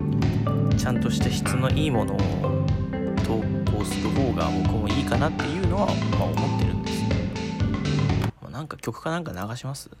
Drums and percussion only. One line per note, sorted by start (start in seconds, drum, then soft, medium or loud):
0.22 kick loud
0.22 snare loud
0.72 kick loud
1.21 kick loud
1.21 snare loud
1.70 kick loud
2.19 kick medium
2.19 snare loud
2.68 kick loud
3.18 kick loud
3.18 snare loud
3.67 kick loud
3.81 cross-stick medium
3.91 open hi-hat loud
4.05 cross-stick medium
4.16 kick medium
4.16 snare loud
4.41 open hi-hat loud
4.65 kick loud
4.90 cross-stick medium
4.90 open hi-hat loud
5.14 kick medium
5.14 snare loud
5.39 open hi-hat medium
5.64 kick loud
5.77 open hi-hat medium
5.88 open hi-hat medium
6.02 cross-stick medium
6.13 kick medium
6.13 snare loud
6.37 open hi-hat medium
6.62 kick loud
6.86 open hi-hat loud
7.11 kick medium
7.11 snare loud
7.36 open hi-hat medium
7.60 kick loud
7.74 cross-stick medium
7.85 open hi-hat medium
7.99 cross-stick medium
8.09 kick loud
8.09 snare loud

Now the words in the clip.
ちゃんとした質のいいものを投稿する方が僕もいいかなっていうのは、まあ思ってるんですよ。まあなんか曲かなんか流します？